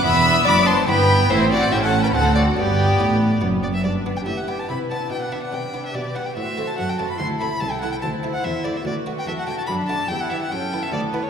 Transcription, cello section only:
\new Staff \with { instrumentName = "Cello section" } { \clef bass \time 3/4 \key g \major \tempo 4 = 144 e,4 fis,4 g,4 | a,4 a,4 d,4 | g,4 a,4 fis,4 | g,4 a,4 c4 |
b,4 c4 b,4 | a,4 fis,4 d,4 | c,4 d,4 e,4 | \key d \major d,4 e,4 fis,4 |
e,4 fis,4 d,4 | }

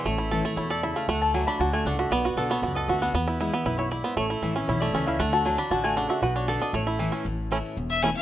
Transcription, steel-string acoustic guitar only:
\new Staff \with { instrumentName = "Steel-string acoustic guitar" } { \time 4/4 \key a \major \tempo 4 = 233 << { r4 <e a cis' e'>8 <cis' e'>8 r2 | r4 <d a d' fis'>4 r2 | r4 <d b d' fis'>8 fis'8 r4 <d b d' fis'>4 | r4 <e gis b e'>8 e'8 r2 |
r4 <e a cis' e'>8 <cis' e'>8 r4 <e a cis' e'>4 | r4 <d a d' fis'>8 fis'8 r2 | r4 <d b d' fis'>8 <d' fis'>8 r4 <e a cis' e'>4 | r4 <e a cis' e'>4 r4 <e a cis' e'>8 <cis' e'>8 | } \\ { a,2 b,4 cis4 | d2 d4 a,4 | b,2 fis,2 | e,2 fis,4 gis,4 |
a,2 e,2 | d2 d4 cis4 | b,2 a,2 | a,2 e,2 | } >> }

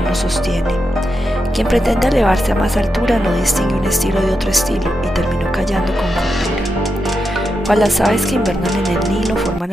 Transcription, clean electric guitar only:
\new Staff \with { instrumentName = "Clean electric guitar" } { \time 4/4 \key g \minor \tempo 4 = 150 <f c' ees' bes'>1~ | <f c' ees' bes'>2.~ <f c' ees' bes'>8 <f c' d' a'>8~ | <f c' d' a'>1~ | <f c' d' a'>2.~ <f c' d' a'>8 r8 |
<g bes f' a'>4. <g bes f' a''>2~ <g bes f' a''>8 | <g bes f' a'>4. <g bes f' a''>2~ <g bes f' a''>8 | }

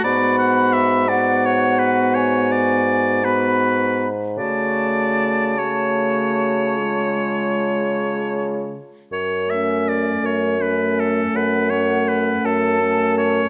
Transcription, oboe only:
\new Staff \with { instrumentName = "Oboe" } { \time 12/8 \key fis \minor \tempo 4. = 54 d''8 fis''8 e''8 d''8 cis''8 b'8 cis''8 d''4 b'4 r8 | d''4. cis''1 r8 | cis''8 e''8 d''8 cis''8 b'8 a'8 b'8 cis''8 b'8 a'4 cis''8 | }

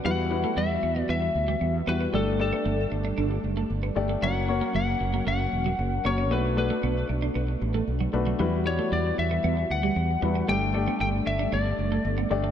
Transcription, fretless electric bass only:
\new Staff \with { instrumentName = "Fretless electric bass" } { \clef bass \time 4/4 \key e \dorian \tempo 4 = 115 e,4 e,8 e,8 e,8 d,8 e,8 e,8 | g,,4 g,,8 g,,8 g,,8 fis,,8 g,,8 g,,8 | fis,,4 fis,,8 fis,,8 fis,,8 e,,8 fis,,8 fis,,8 | b,,4 b,,8 b,,8 b,,8 a,,8 b,,8 b,,8 |
e,4 e,8 e,8 e,8 d,8 e,8 e,8 | g,,4 g,,8 g,,8 g,,8 fis,,8 g,,8 g,,8 | }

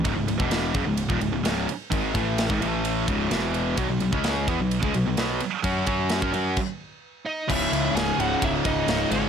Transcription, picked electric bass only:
\new Staff \with { instrumentName = "Picked electric bass" } { \clef bass \time 4/4 \key cis \minor \tempo 4 = 129 cis,,16 cis,,16 cis,,16 e,,8. fis,,16 cis,,8 dis,,16 cis,,16 cis,,16 cis,,8 r8 | gis,,8 a,,8. gis,,16 a,,4 cis,,8 e,,4 | b,,16 b,,16 b,,16 cis,8. e,16 b,,8 cis,16 b,,16 b,,16 b,,8 r8 | fis,8 fis,8. fis,16 fis,8 r2 |
cis,,8 cis,8 cis,,8 cis,,8 cis,,8 cis,,8 cis,,8 gis,,8 | }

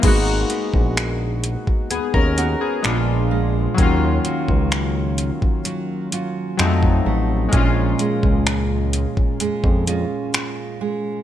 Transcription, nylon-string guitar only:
\new Staff \with { instrumentName = "Nylon-string guitar" } { \clef bass \time 4/4 \key aes \dorian \tempo 4 = 64 aes8 ces'4. ces'8 <ces' ges' bes'>8 bes,8 aes8 | ees8 ges4. ges8 <ges des' f'>8 f8 a8 | bes,8 aes4. aes8 <aes des' f'>8 f'8 aes8 | }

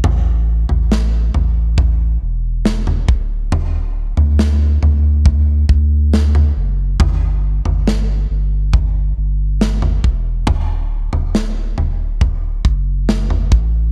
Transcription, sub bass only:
\new Staff \with { instrumentName = "Sub bass" } { \clef bass \time 4/4 \key d \major \tempo 4 = 69 a,,8. a,,8. a,,4 e,,4 d,,8~ | d,,8. d,8. d,4 d,4 fis,,8 | g,,8. g,,8. g,,4 g,,4 e,,8 | d,,8. d,,8. d,,4 fis,,4 a,,8 | }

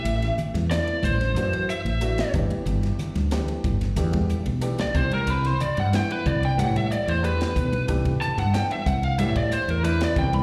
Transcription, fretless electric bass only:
\new Staff \with { instrumentName = "Fretless electric bass" } { \clef bass \time 4/4 \key c \lydian \tempo 4 = 92 a,,8 r16 e,8 r16 a,,8 fis,8. a,,8. g,,16 r16 | g,,8 r16 d,8 r16 g,,8 e,8. b,,8. c,16 r16 | c,8 r16 g,8 r16 c,8 a,8. e,8. b,,8 | c,8 r16 g,8 r16 c,8 a,8. e,8. c,8 | }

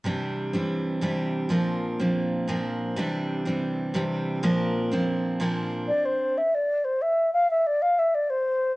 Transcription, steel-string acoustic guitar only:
\new Staff \with { instrumentName = "Steel-string acoustic guitar" } { \clef bass \time 9/8 \key c \mixolydian \tempo 4. = 123 <c e g c' d'>4. <c e g c' d'>4. <c e g c' d'>4. | <bes, f bes c' d'>4. <bes, f bes c' d'>4. <bes, f bes c' d'>4. | <c e g c' d'>4. <c e g c' d'>4. <c e g c' d'>4. | <bes, f bes c' d'>4. <bes, f bes c' d'>4. <bes, f bes c' d'>4. |
r1 r8 | r1 r8 | }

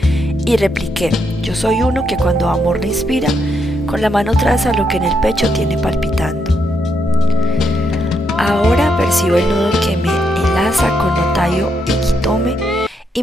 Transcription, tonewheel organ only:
\new Staff \with { instrumentName = "Tonewheel organ" } { \time 12/8 \key d \minor \tempo 4. = 56 <f a c' e'>1. | <g a cis' e''>1. | <a c' f' e''>1. | }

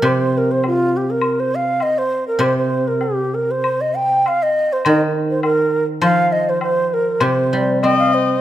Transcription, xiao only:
\new Staff \with { instrumentName = "Xiao" } { \time 2/4 \tempo 4 = 100 c''8 bes'16 c''16 f'8 g'16 bes'16~ | bes'16 c''16 f''8 ees''16 c''8 bes'16 | c''16 c''8 bes'16 g'8 bes'16 c''16~ | c''16 ees''16 g''8 f''16 ees''8 c''16 |
ees''16 r8 c''16 bes'8. r16 | f''8 ees''16 c''16 c''8 bes'8 | c''4 ees''16 f''16 c''8 | }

